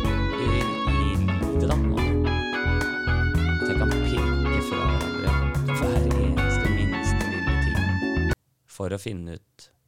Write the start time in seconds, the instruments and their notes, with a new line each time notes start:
Already playing: tine electric piano A3 C#4 E4 B4
0.03 fingered electric bass F#1, tine electric piano A3 C#4 E4 G#4, clean electric guitar C#4 E4 A4 C#5, cajon bass
0.07 lead electric guitar B4
0.18 muted clean electric guitar stroke, cajon slap
0.32 clean electric guitar C#4 E4 A4 C#5, cajon slap
0.46 fingered electric bass F#1, clean electric guitar C#4 E4 A4 C#5, lead electric guitar C#5, cajon slap
0.60 muted clean electric guitar stroke, cajon slap
0.73 muted clean electric guitar stroke, cajon slap
0.87 fingered electric bass C#2, clean electric guitar C#4 E4 A4 E5, cajon slap
1.01 clean electric guitar C#4 E4 A4 C#5, cajon slap
1.14 fingered electric bass F#2, muted clean electric guitar stroke, cajon bass, cajon slap
1.28 clean electric guitar C#4 E4 A4 C#5, cajon slap
1.41 tine electric piano A3 C#4 E4 G#4, muted clean electric guitar stroke, cajon bass
1.55 fingered electric bass E2, muted clean electric guitar stroke, cajon slap
1.69 fingered electric bass C#2, cajon slap
1.84 muted clean electric guitar stroke, cajon slap
1.96 fingered electric bass E1, tine electric piano B3 D4 F#4 G#4, clean electric guitar B3 E4 G#4 D5, lead electric guitar D5, cajon bass
2.11 muted clean electric guitar stroke, cajon slap
2.24 clean electric guitar B3 E4 G#4 D5, lead electric guitar G#5, cajon slap
2.38 muted clean electric guitar stroke, cajon slap
2.52 clean electric guitar B3 E4 G#4 D5, lead electric guitar F#5, cajon slap
2.65 fingered electric bass E1, clean electric guitar B3 E4 G#4 D5, cajon slap
2.81 cajon slap
2.94 muted clean electric guitar stroke, cajon slap
3.07 fingered electric bass E1, clean electric guitar B3 E4 G#4 D5, cajon slap
3.20 muted clean electric guitar stroke, cajon slap
3.34 fingered electric bass E2, muted clean electric guitar stroke, cajon bass, cajon slap
3.38 lead electric guitar F#5
3.49 muted clean electric guitar stroke, cajon slap
3.61 tine electric piano B3 D4 F#4 G#4, cajon slap
3.75 fingered electric bass C#2, muted clean electric guitar stroke, cajon slap
3.89 fingered electric bass B1, lead electric guitar F5, muted clean electric guitar stroke, cajon slap
4.03 muted clean electric guitar stroke, cajon slap
4.16 fingered electric bass C#2, tine electric piano B3 C#4 F4 G#4, clean electric guitar B3 F4 G#4 C#5, cajon bass
4.31 muted clean electric guitar stroke, cajon slap
4.45 clean electric guitar B3 F4 G#4 C#5, lead electric guitar C#5, cajon slap
4.59 muted clean electric guitar stroke, cajon slap
4.71 clean electric guitar B3 F4 G#4 C#5, cajon slap
4.85 fingered electric bass C#2, clean electric guitar B3 F4 G#4 C#5, lead electric guitar F5, cajon slap
5.01 muted clean electric guitar stroke, cajon slap
5.14 muted clean electric guitar stroke, cajon slap
5.27 fingered electric bass C#2, clean electric guitar B3 F4 G#4 C#5, cajon bass
5.42 clean electric guitar B3 F4 G#4 C#5, cajon slap
5.54 fingered electric bass C#3, muted clean electric guitar stroke, cajon bass, cajon slap
5.68 clean electric guitar B3 F4 G#4 C#5, cajon slap
5.81 tine electric piano B3 C#4 F4 B4, muted clean electric guitar stroke, cajon bass
5.96 fingered electric bass D2, muted clean electric guitar stroke, cajon bass, cajon slap
6.09 fingered electric bass C#2, muted clean electric guitar stroke, cajon slap
6.23 muted clean electric guitar stroke, cajon slap
6.37 fingered electric bass G1, clean electric guitar B3 F4 G#4 C#5, lead electric guitar F#5, cajon bass
6.51 clean electric guitar B3 F4 G#4 C#5, cajon slap
6.64 fingered electric bass F#1, tine electric piano A3 C#4 E4 G4, clean electric guitar A3 E4 F#4 C#5, lead electric guitar B5, cajon bass
6.71 tine electric piano G#3
6.78 muted clean electric guitar stroke, cajon slap
6.92 clean electric guitar A3 E4 F#4 C#5, lead electric guitar A5, cajon slap
7.06 fingered electric bass F#1, clean electric guitar A3 E4 F#4 C#5, cajon slap
7.21 cajon slap
7.34 muted clean electric guitar stroke, cajon slap
7.47 fingered electric bass C#2, clean electric guitar A3 E4 F#4 C#5, cajon slap
7.62 muted clean electric guitar stroke, cajon slap
7.75 fingered electric bass F#2, lead electric guitar A5, muted clean electric guitar stroke, cajon bass, cajon slap
7.89 muted clean electric guitar stroke, cajon slap
8.01 tine electric piano A3 C#4 E4 F#4, cajon slap
8.17 fingered electric bass E2, muted clean electric guitar stroke, cajon slap
8.30 lead electric guitar F#5